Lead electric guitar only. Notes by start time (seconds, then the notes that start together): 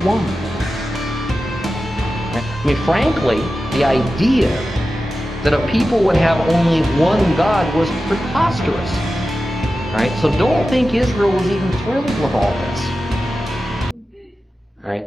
0.95 D5
1.30 C5
1.65 A4
2.34 C5
2.69 D5
6.15 F4 D5
6.51 F4 D5
6.86 F4 D5
7.21 A4 C5
7.55 A4 C5
7.91 E4 C5
8.24 E4 A4
8.59 C4 A4
8.94 C4 A4
9.29 A4
12.43 F4 D5
12.78 F4 D5
13.12 F4 D5
13.48 A4 C5
13.83 A4 C5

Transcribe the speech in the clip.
one. Right? I mean, frankly, the idea that a people would have only one God was preposterous. Alright, so don't think Israel was even thrilled with all this. Alright,